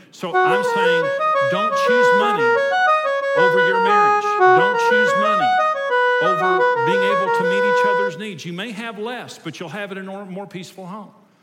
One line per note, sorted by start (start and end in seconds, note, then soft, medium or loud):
0.34 0.52 F#4 medium
0.51 0.61 B4 medium
0.63 0.67 B4 medium
0.67 0.84 A#4 medium
0.84 1.01 B4 medium
1.03 1.17 C#5 medium
1.20 1.34 D#5 medium
1.35 1.53 C#5 medium
1.54 1.68 D#5 medium
1.71 1.86 C#5 medium
1.86 2.21 B4 loud
2.21 2.35 G#4 medium
2.38 2.55 A#4 loud
2.56 2.72 C#5 medium
2.72 2.86 F#5 medium
2.87 3.05 D#5 loud
3.05 3.20 C#5 medium
3.22 3.38 C#5 medium
3.37 3.54 B4 loud
3.56 3.72 B4 medium
3.73 3.87 A#4 medium
3.88 4.19 G#4 medium
4.23 4.39 G#4 medium
4.40 4.57 F#4 medium
4.58 4.72 B4 medium
4.73 4.89 A#4 medium
4.89 5.08 B4 loud
5.08 5.23 C#5 medium
5.24 5.39 D#5 medium
5.40 5.58 F#5 medium
5.59 5.73 D#5 medium
5.75 5.89 C#5 medium
5.90 6.25 B4 medium
6.25 6.41 D#5 medium
6.41 6.57 F#4 medium
6.59 6.74 B4 medium
6.76 6.92 A#4 medium
6.91 7.10 B4 medium
7.10 7.24 C#5 medium
7.26 7.41 A#4 medium
7.42 8.07 B4 medium